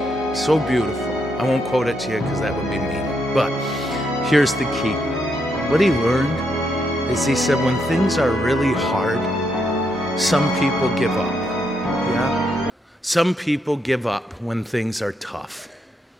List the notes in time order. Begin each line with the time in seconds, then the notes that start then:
Already playing: C#2 C#3 F#3 G#3 C4 E4 F#4 G#4 D#5 F#5 G#5
0.13 D#4
0.54 C#2 C#3 F#3 G#3 D#4 F#4 E5 F#5
0.97 G#3 E4 D#5
1.37 C2 D#3 F#3 G#3 C4 D#4 F#4 D#5 F#5
1.78 F#3 F#5
2.19 C#2 C#3 E3 G#3 C#4 E4 E5 G#5
2.65 D#5
3.06 G#3 C#4 E4 G#4 E5 C#6
3.50 F#3
3.89 C#2 C#3 B3 D#4 G#4 F#5 B5
4.31 C#4 C#6
4.72 D#2 G#3 C#4 E4 F#4 D#5 E5
5.14 D#4 D#6
5.34 B3 B5
5.54 E1 E2 E3 G#3 C#4 E4 C#5 C#6
6.35 G#3 C#4 E4 G#4 C#5 E5 C#6
7.14 E1 E2 F#3 B3 D#4 G#4 C#5 D#5 B5
7.55 C#4
7.92 E3 G#3 B3 C#4 G#4 B4 C#5 G#5
8.73 F#1 F#2 A3 A4 D#5 A5
9.13 A3 F#4 D#5
9.53 D#3 A3 D#4 F#4 A4 D#5
9.93 A3 C#4 D#5 C#6
10.30 F#1 F#2 A3 A4 D#5
10.70 A3 C#5 D#5
11.07 A3 B3 D#4 F#4 B4 D#5 D#6
11.47 A3 A#3 D#5
11.84 G1 G2 A#3 C#4 A#4 D#5 C#6
11.89 D#3 A#3
12.21 D#4 D#6
12.27 A#3 D#5
12.35 G4 G6
12.46 F4 F6
12.55 G4 G6
12.63 A#3 D#4 G#4 D#5 G#6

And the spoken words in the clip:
So beautiful. I won't quote it to you because that would be mean. But here's the key what he learned is he said, when things are really hard, some people give up. Yeah? Some people give up when things are tough.